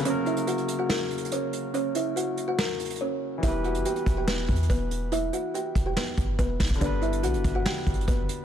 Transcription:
0.00 C#3 F#3
0.05 A#3 C#4 F#4 C#5, closed hi-hat
0.10 A#4
0.26 E4 E5, closed hi-hat
0.37 closed hi-hat
0.47 F#4 F#5, closed hi-hat
0.58 closed hi-hat
0.68 closed hi-hat
0.79 F#4 F#5
0.89 A#4 A#5, snare
1.11 closed hi-hat
1.18 closed hi-hat
1.25 closed hi-hat
1.31 C#4 C#5, closed hi-hat
1.53 closed hi-hat
1.74 C#4 C#5, closed hi-hat
1.95 E4 E5, closed hi-hat
2.16 F#4 F#5, closed hi-hat
2.37 closed hi-hat
2.48 F#4 F#5
2.58 A#4 A#5, snare
2.80 closed hi-hat
2.85 closed hi-hat
2.90 closed hi-hat
2.95 closed hi-hat
3.01 C#4 C#5
3.38 E3 G3
3.43 E1 B3 E4 G4 E5, kick, closed hi-hat
3.48 B4
3.64 F#4 F#5, closed hi-hat
3.75 F#1, closed hi-hat
3.85 G4 G5, closed hi-hat
3.96 closed hi-hat
4.06 E1, kick, closed hi-hat
4.17 G4 G5
4.28 B3 B4, snare
4.49 E2, kick, closed hi-hat
4.56 closed hi-hat
4.63 closed hi-hat
4.70 E1 B3 B4, kick, closed hi-hat
4.91 closed hi-hat
5.12 E4 E5, closed hi-hat
5.33 F#4 F#5, closed hi-hat
5.54 G4 G5, closed hi-hat
5.75 E1, kick, closed hi-hat
5.86 G4 G5
5.96 B3 B4, snare
6.18 G1, kick, closed hi-hat
6.39 E1 B3 B4, kick, closed hi-hat
6.60 E1, kick, snare, open hi-hat
6.67 kick, closed hi-hat
6.74 D3, closed hi-hat
6.78 G1 G3 B3 D4 D5, kick, closed hi-hat
6.83 D4 B4
7.02 E4 E5, closed hi-hat
7.13 closed hi-hat
7.23 B1 F#4 F#5, closed hi-hat
7.34 G1, closed hi-hat
7.44 G1, kick, closed hi-hat
7.55 F#4 F#5
7.65 G4 G5, snare
7.87 G1, kick, closed hi-hat
7.94 closed hi-hat
8.01 closed hi-hat
8.08 F#1 B3 B4, kick, closed hi-hat
8.29 closed hi-hat

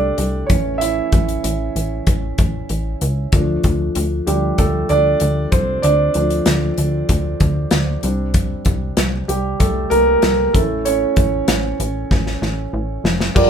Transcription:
Already playing: C2 G3 A3 D4 G4 A4 D5
0.18 C2, closed hi-hat
0.47 A1 E3 A3 C#4 C#5, kick, closed hi-hat
0.78 E4 E5, closed hi-hat
1.12 A1, kick, closed hi-hat
1.29 closed hi-hat
1.44 A1, closed hi-hat
1.76 A1, closed hi-hat
2.07 A1, kick, closed hi-hat
2.38 A1, kick, closed hi-hat
2.69 A1, closed hi-hat
3.01 C#2, closed hi-hat
3.32 D2 F3 A3 D4, kick, closed hi-hat
3.64 D2, kick, closed hi-hat
3.95 D2, closed hi-hat
4.27 D2 F3 G3 A3 D4 G4, closed hi-hat
4.58 D2 A3 A4, kick, closed hi-hat
4.89 D2 D4 D5, closed hi-hat
5.20 D2, closed hi-hat
5.52 C2 C4 C5, kick, closed hi-hat
5.82 D2 D4 D5, closed hi-hat
6.14 D2 F3 A3 D4, closed hi-hat
6.30 closed hi-hat
6.46 D2, snare, closed hi-hat
6.78 D2, closed hi-hat
7.09 D2, kick, closed hi-hat
7.40 D2, kick, closed hi-hat
7.71 D2, snare, closed hi-hat
8.03 C2 G3 C4 D4, closed hi-hat
8.34 kick, closed hi-hat
8.65 C2, kick, closed hi-hat
8.97 C2, snare, closed hi-hat
9.28 C2 G3 G4, closed hi-hat
9.59 C2 A3 A4, kick, closed hi-hat
9.90 C2 A#3 A#4, closed hi-hat
10.22 C2, snare, closed hi-hat
10.53 A1 A3 C#4 E4 A4, kick, closed hi-hat
10.85 C#4 C#5, closed hi-hat
11.16 A1, kick, closed hi-hat
11.48 A1, snare, closed hi-hat
11.79 A1, closed hi-hat
12.11 A1, kick, snare
12.27 snare
12.42 A1, snare
12.73 A1
13.04 F1, snare
13.20 snare
13.35 G1 G2 D3 F4 G4 A#4 D5, kick, crash

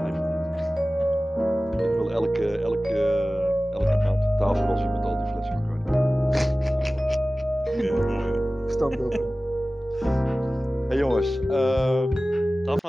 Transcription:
Already playing: D#2 E3 A#3 C#4 D#4 G4 D#5
0.77 C#5
1.36 G3 A#3 E4
1.73 A#1
1.79 A#4
2.85 C#5
3.80 G#1
3.87 D#5
4.43 G#3 A#3
4.49 C4 D#4
4.54 G4 F5
5.51 A1
5.85 C2 C4 D#4 F4 G#4
5.93 D#5
6.98 D#5
7.67 A#4
7.90 G3 A#3
7.95 G1 C#4 F4
8.01 A#4
10.01 C2 G3 A#3 C4 E4
10.06 G4
11.11 G4
11.43 G2
11.76 C3
12.11 F2
12.16 G#4
12.76 F3

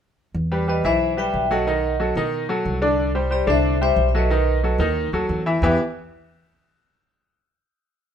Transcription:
0.34 E2
0.52 G3 G4 B4
0.68 G3 G4 B4 D#5
0.84 B1 E3 E4 C5 E5
1.17 G3 G4 B4 E5 G5
1.34 B1
1.51 F#3 F#4 A4 D#5 F#5
1.67 D#3 D#4 D#5
2.00 F#3 F#4 A4
2.15 B2 D#3 D#4 D#5
2.49 F#3 F#4 A4
2.65 C2
2.82 D3 D4 D5
3.15 G3 G4 C5
3.31 G3 G4 C5 D5
3.47 C2 D3 D4 C5 D5 E5
3.81 G3 G4 C5 E5
3.96 B1
4.09 E5
4.15 F#3 F#4 A4 B4 D#5
4.30 D#3 D#4 D#5
4.63 F#3 F#4 A4
4.78 D#2 D#3 D#4 D#5
5.12 D#2 F#3 F#4 A4
5.29 E2
5.46 E3 E4 E5
5.62 E2 E3 B3 E4 G4 B4 E5

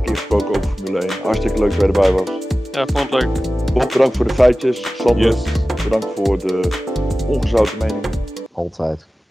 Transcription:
Already playing: D4 D5
0.08 C2 C4 D4 F4 G4 A4, cross-stick, closed hi-hat, shaker
0.16 clap, shaker
0.31 D2, closed hi-hat, shaker
0.40 B3 D4 E4 G4 B4, closed hi-hat
0.54 E1, closed hi-hat, high bongo, shaker
0.63 E1, kick, closed hi-hat, shaker
0.78 closed hi-hat, shaker
0.86 B4, cross-stick, closed hi-hat
1.01 B4, closed hi-hat, shaker
1.10 clap, shaker
1.24 B3 D4 E4 G4 A4 B4, shaker
1.33 D1 A4, closed hi-hat
1.48 shaker
1.57 closed hi-hat, shaker
1.72 E2, clap, shaker
1.80 G4, kick, cross-stick, closed hi-hat
1.95 B3 D4 E4 G4 B4, closed hi-hat, high bongo, shaker
2.04 B1, clap, shaker
2.18 E4, cross-stick, closed hi-hat, shaker
2.27 B3 D4 E4 G4 B4, closed hi-hat
2.42 closed hi-hat, shaker
2.50 kick, closed hi-hat, shaker
2.65 closed hi-hat, shaker
2.74 cross-stick, closed hi-hat
2.89 kick, closed hi-hat, shaker
2.97 clap, shaker
3.12 B3 C4 E4 G4 A4, shaker
3.21 A1 E4, closed hi-hat
3.35 kick, shaker
3.44 A1, closed hi-hat, shaker
3.59 shaker
3.68 A1 E4, kick, closed hi-hat
3.82 B3 C4 E4 G4 A4, cross-stick, closed hi-hat, shaker
3.91 clap, shaker
4.06 closed hi-hat, shaker
4.14 C2, closed hi-hat
4.29 G1, closed hi-hat, high bongo, shaker
4.38 D1 D4 D5, kick, closed hi-hat, shaker
4.53 closed hi-hat, shaker
4.61 B4, cross-stick, closed hi-hat
4.76 B4, closed hi-hat, shaker
4.85 clap, shaker
4.99 B3 D4 E4 F4 A4, shaker
5.08 B1 A4, closed hi-hat
5.23 shaker
5.32 closed hi-hat, shaker
5.46 D2, clap, shaker
5.55 kick, cross-stick, closed hi-hat
5.70 B3 D4 E4 F4 A4, closed hi-hat, high bongo, shaker
5.79 A1, clap, shaker
5.93 cross-stick, closed hi-hat, shaker
6.02 B3 D4 E4 F4 A4 B4, closed hi-hat
6.17 B4, closed hi-hat, shaker
6.25 kick, closed hi-hat, shaker
6.40 closed hi-hat, shaker
6.49 A4, cross-stick, closed hi-hat
6.64 kick, closed hi-hat, shaker
6.72 clap, shaker
6.87 C4 D4 F4 G4 A4, shaker
6.96 G1, closed hi-hat
7.10 kick, shaker
7.19 G1, closed hi-hat, shaker
7.34 shaker
7.43 kick, closed hi-hat
7.57 C2 C4 D4 F4 G4 A4, cross-stick, closed hi-hat, shaker
7.66 clap, shaker
7.81 D2, closed hi-hat, shaker
7.90 B3 D4 E4 G4 B4, closed hi-hat
8.04 E1, closed hi-hat, high bongo, shaker
8.13 E1, kick, closed hi-hat, shaker
8.28 closed hi-hat, shaker
8.36 B4, cross-stick, closed hi-hat

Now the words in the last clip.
keer gesproken over Formule 1. Hartstikke leuk dat je erbij was. Ja, vond het leuk. Bob, bedankt voor de feitjes. Sander, Yes. Bedankt voor de ongezouten meningen. Altijd.